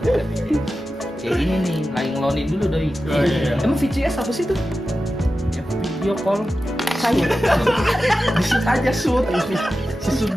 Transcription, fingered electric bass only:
X:1
M:4/4
L:1/16
Q:"Swing 16ths" 1/4=93
K:A
V:1 name="Fingered electric bass" clef=bass
A,,,2 z C,, z8 z2 D,, z | D,,6- D,, z4 z A,,, z A,,, z | E,,2 z A,, z8 B,,,3 z | A,,,6- A,,, z4 z E,,, z E,,, z |]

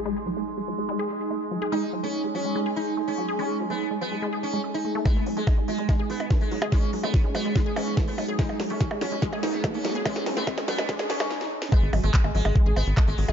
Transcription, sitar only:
X:1
M:4/4
L:1/16
Q:1/4=144
K:G#phr
V:1 name="Sitar"
z16 | D2 z C2 z C2 z2 D2 z C2 z | C2 z B,2 z B,2 z2 C2 z D2 z | B,2 z G,2 z G,2 z2 B,2 z G,2 z |
C2 z B,2 z B,2 z2 C2 z B,2 z | D2 z C2 z C2 z2 D2 z C2 z | C2 z B,2 z B,2 z2 C2 z4 | B,2 z G,2 z G,2 z2 B,2 z G,2 z |]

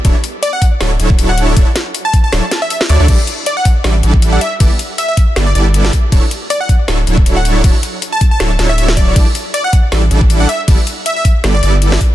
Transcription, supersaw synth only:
X:1
M:4/4
L:1/16
Q:"Swing 16ths" 1/4=158
K:D
V:1 name="Supersaw synth"
[F,DEAc] z6 z [F,DEAc] z [F,DEAc]6 | [F,DEAc] z6 z [F,DEAc] z4 z [F,DEAc] [F,DEAc] | [G,DEAd] z6 z [G,DEAd] z [G,DEAd]4 z2 | [G,B,EAd] z6 z [G,B,EAd] z [G,B,EAd]4 z2 |
[F,DEAc] z6 z [F,DEAc] z [F,DEAc]6 | [F,DEAc] z6 z [F,DEAc] z [F,DEAc]6 | [G,DEAd] z6 z [G,DEAd] z [G,DEAd]4 z2 | [G,B,EAd] z6 z [G,B,EAd] z [G,B,EAd]4 z2 |]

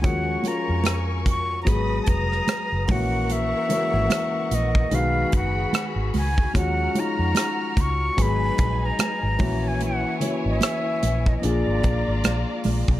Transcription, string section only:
X:1
M:4/4
L:1/8
Q:"Swing 16ths" 1/4=74
K:Ebm
V:1 name="String section"
[Bad']4 [ce'b']3 [Bgd']- | [Bgd']4 [^F^G=b]4 | [Gbf']4 [Eca]3 [_Fda]- | [_Fda]4 [=F=db]4 |]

